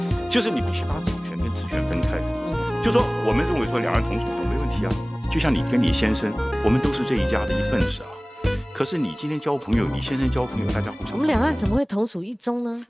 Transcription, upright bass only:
0.11 F2
0.59 F2
0.91 F3
1.39 F2
1.71 C2
2.03 A#1
2.51 A#1
2.83 A#2
3.31 A#1
3.63 A#2
3.95 A#1
4.43 A#1
4.75 A#2
5.23 A#1
5.56 A#2
5.87 C#2
6.36 C#2
6.68 C#3
7.16 C#2
7.48 G#1
7.80 G1
8.44 G1
9.73 C2
10.22 C2
10.53 G2
11.02 A2
11.34 E2
11.66 C2

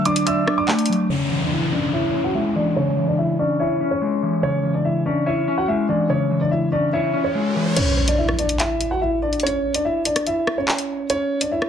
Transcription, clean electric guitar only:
Already playing: D3 F#3
0.06 D4
0.26 D5
0.46 D4
0.68 A3
0.89 F#3
1.09 C#3
1.31 E3
1.72 C#4
1.93 C#5
2.14 C#4
2.34 G#3
2.55 E3
2.77 C#3
2.97 E3
3.39 C#4
3.60 C#5
3.80 C#4
4.01 G#3
4.23 E3
4.42 C#3
4.64 E3
5.06 C#4
5.26 C#5
5.48 C#4
5.68 G#3
5.88 E3
6.09 C#3
6.31 E3
6.72 C#4
6.94 C#5
7.14 C#4
7.35 G#3
7.56 E3

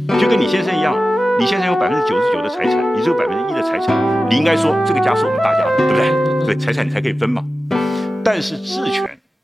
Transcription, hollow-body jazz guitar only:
Already playing: D3 C4 D#4
0.09 G3 B3
0.14 F#4 A4
2.64 B3 F#4 A4
3.88 A2 G3 C4 E4
5.78 D3 C4 F#4
7.71 G3 B3
7.75 A4

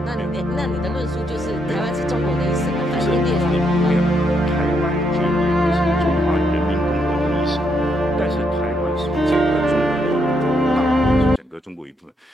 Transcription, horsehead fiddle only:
Already playing: D4
1.27 D#4
1.78 D4
2.30 C4
5.18 F4
6.17 D#4
6.67 D4
7.67 D4
9.14 D#4
9.63 D4
10.12 C4

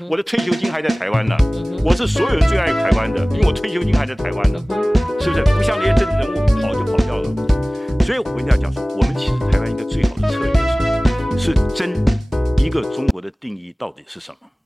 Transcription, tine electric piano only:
1.39 C#4 E4 G#4 B4
2.15 C#4 E4 G#4 B4
2.66 C#4 E4 G#4 B4
3.05 C#4 E4 G#4 B4
3.30 C#4 E4 G#4 C#5
3.42 D#4 F#4 G#4 B4
4.19 D#4 F#4 G#4 B4
4.69 D#4 F#4 G#4 B4
5.08 D#4 F#4 G#4 B4
5.34 D#4 F#4 G#4 B4
5.46 D4 F#4 A4 A#4
5.53 B4
6.22 D4 F#4 A4 C#5
6.29 D5
6.73 D4 F#4 A4 B4
7.12 D4 F#4 A4 B4
7.37 D4 F#4 A4 B4
7.49 D4 E4 G4 B4
8.25 D4 E4 G4 B4
8.76 D4 E4 G4 B4 E5
9.02 G5
9.15 D4 E4 G4 B4
9.28 C6
9.41 D4 E4 G4 B4
9.52 C#4 E4 G#4 B4
10.28 C#4 E4 G#4 B4
10.79 C#4 E4 G#4 B4
11.19 C#4 E4 G#4 B4
11.44 C#4 E4 G#4 B4
11.56 D#4 F#4 G#4 B4
12.32 D#4 F#4 G#4 B4
12.83 D#4 F#4 G#4 B4

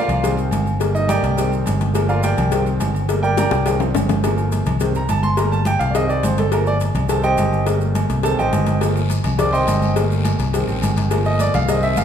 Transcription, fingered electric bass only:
0.08 C2
0.51 G1
1.23 C2
1.67 G1
2.38 C2
2.80 G1
3.51 C2
3.94 G1
4.66 C2
5.09 G1
5.80 C2
6.23 G1
6.94 C2
7.38 G1
8.10 C2
8.39 A1
8.53 G1
9.24 C2
9.67 G1
10.39 C2
10.67 A1
10.82 G1
11.54 C2
11.97 G1

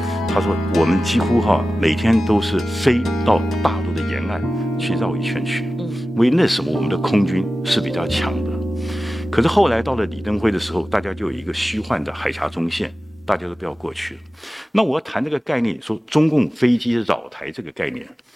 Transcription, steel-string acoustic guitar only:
Already playing: F#3 B3 E4 A4
0.28 F3
0.74 F3 G#4
1.20 D#4
2.13 G#4
2.59 A#3
3.05 A#3 D#4 G#4
3.51 D#4
3.97 A#3

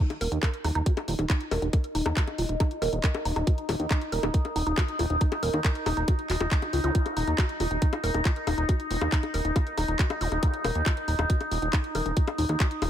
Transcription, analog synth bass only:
0.21 D#1
0.32 D#2
0.64 D#1
0.75 D#1
1.08 D#1
1.19 D#1
1.51 D#1
1.62 D#1
1.95 D#1
2.06 D#2
2.38 D#1
2.49 D#1
2.82 D#1
2.93 D#1
3.25 D#1
3.36 D#1
3.69 D#1
3.80 D#2
4.12 D#1
4.23 D#1
4.56 D#1
4.67 D#1
4.99 D#1
5.10 D#1
5.43 D#1
5.54 D#2
5.86 D#1
5.97 D#1
6.30 D#1
6.41 D#1
6.73 C#2
6.84 C#2
7.17 D#1
7.28 D#2
7.60 D#1
7.71 D#1
8.04 D#1
8.14 D#1
8.47 D#1
8.58 D#1
8.91 D#1
9.01 D#2
9.34 D#1
9.45 D#1
9.78 D#1
9.88 D#1
10.21 D#1
10.32 D#1
10.64 D#1
10.75 D#2
11.08 D#1
11.19 D#1
11.51 D#1
11.62 D#1
11.95 D#1
12.06 D#1
12.38 D#1
12.49 D#2
12.82 D#1

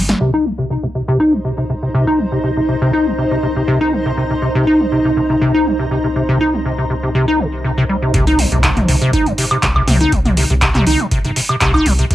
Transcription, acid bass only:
0.09 A#3
0.21 C3
0.34 D#4
0.46 F3
0.59 C3
0.70 C3
0.83 C3
0.95 C3
1.08 C3
1.20 D#4
1.33 F3
1.45 C3
1.58 C3
1.70 C3
1.83 C3
1.94 C3
2.07 D#4
2.19 F3
2.32 C3
2.44 C3
2.57 C3
2.69 C3
2.82 C3
2.93 D#4
3.07 F3
3.18 C3
3.31 C3
3.43 C3
3.56 C3
3.68 C3
3.81 D#4
3.93 F3
4.06 C3
4.17 C3
4.30 C3
4.42 C3
4.55 C3
4.67 D#4
4.80 F3
4.92 C3
5.05 C3
5.17 C3
5.30 C3
5.41 C3
5.54 D#4
5.66 F3
5.79 C3
5.91 C3
6.04 C3
6.16 C3
6.29 C3
6.41 D#4
6.54 F3
6.65 C3
6.78 C3
6.90 C3
7.03 C3
7.15 C3
7.28 D#4
7.40 C3
7.64 C3
7.78 C3
7.89 G3
8.02 C3
8.14 C3
8.27 D#4
8.39 F3
8.52 C3
8.64 C3
8.77 C3
8.88 C3
9.02 C3
9.13 D#4
9.26 F3
9.38 C3
9.51 C3
9.63 C3
9.76 C3
9.88 C3
10.01 D#4
10.12 F3
10.26 C3
10.37 C3
10.50 C3
10.62 C3
10.75 C3
10.87 D#4
11.00 F3
11.12 C3
11.25 C3
11.37 C3
11.50 C3
11.61 C3
11.74 D#4
11.86 F3
11.99 C3
12.11 C3

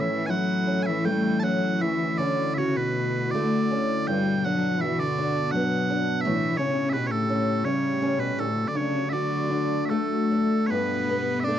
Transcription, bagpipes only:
0.00 E5
0.11 E5
0.26 F#5 G#5
0.83 E5 G#5
1.05 G5
1.40 F#5 A5
1.81 E5
2.18 D5
2.54 C#5 E5
2.77 B4
3.31 D5
4.07 G5
4.45 F#5
4.81 E5
4.99 D5
5.51 F#5
6.21 E5
6.57 C#5
6.89 B4 E5
7.07 C#5
7.11 A4
7.65 C#5
8.20 B4
8.40 A4
8.68 D5
8.76 C#5
9.09 D5 E5
9.85 E5
9.89 A4
10.67 B4 C#5
11.40 E5
11.44 D5

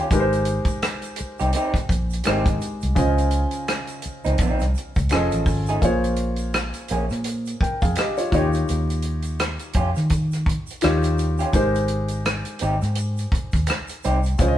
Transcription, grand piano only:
Already playing: D#3 D#4 F4 G4 C#5
0.10 G#3 D#4 G4 A#4 B4
0.20 C5
2.25 G#3 D#4 G4 A#4 D#5
2.95 C#3 C#4 F4 C5 D#5
5.11 F3 C#4 G#4 A4 D#5
5.82 A#3 F4 G#4 C5 C#5
7.62 A#4 G5
7.82 G#4 F5
7.97 G4 D#5
8.18 F4 C#5
8.32 D#3 D#4 F4 G4 C#5
10.82 D#3 D#4 F4 G4 C#5
11.52 G#3 D#4 G4 A#4 C5
14.39 C#3 C#4 F4 C5 C#5
14.48 D#5

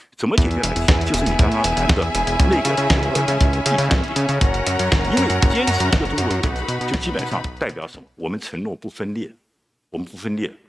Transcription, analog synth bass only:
0.38 E2
0.63 E1
0.76 E1
0.88 E2
1.13 E1
1.26 E1
1.39 E2
1.64 E1
1.77 E1
1.89 E2
2.14 E1
2.27 E1
2.40 C#2
2.65 C#3
2.78 C#3
2.90 C#2
3.16 C#3
3.28 C#3
3.41 C#2
3.66 C#3
3.78 C#3
3.91 C#2
4.16 C#3
4.29 C#3
4.41 F#1
4.67 F#2
4.79 F#2
4.92 F#1
5.17 F#2
5.30 F#2
5.43 F#1
5.67 F#2
5.80 F#2
5.93 F#1
6.18 F#2
6.30 F#2
6.43 B1
6.68 B2
6.81 B2
6.94 B1
7.19 B2
7.31 B2
7.44 B1
7.69 B2
7.82 B2
7.94 B1
8.20 B2
8.32 B2

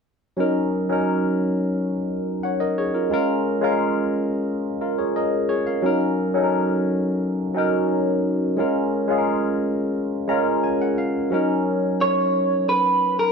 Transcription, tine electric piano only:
0.37 F#3 C#4 D#4 A#4
0.89 F#3 C#4 D#4 A#4
2.43 C#5 F#5
2.60 A#4 D#5
2.78 G#4 C#5
2.94 F4 A#4
3.10 G#3 C#4 F4 A#4
3.61 G#3 C#4 F4 A#4
4.81 F4 A#4
4.98 G#4 C#5
5.16 A#4 D#5
5.49 G#4 C#5
5.67 A#4 F5
5.82 F#3 C#4 D#4 A#4
6.34 F#3 C#4 D#4 A4
6.44 A#4
7.54 F#3 C#4 D#4
7.58 A#4
8.57 G#3 C#4 F4 A#4
9.08 G#3 C#4 F4 G#4
9.18 A#4
10.27 G#3 C#4 F4 A#5
10.31 A#4
10.64 G#5
10.81 F#5
10.98 F5
11.30 F#3 C#4 D#4 A#4

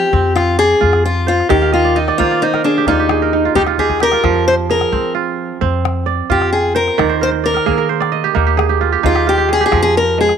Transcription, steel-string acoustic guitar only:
Already playing: G4
0.35 F4
0.59 G#4
1.05 F4
1.28 F4
1.50 G4
1.74 F4
1.96 D#4
2.18 F4
2.42 D#4
2.64 D4
2.88 D#4
3.55 G4
3.79 G#4
4.03 A#4
4.48 C5
4.71 A#4
6.31 G4
6.53 G#4
6.76 A#4
7.23 C5
7.46 A#4
9.06 F4
9.29 G4
9.53 G#4
9.66 G#4
9.83 G#4
9.97 A#4
10.21 G#4

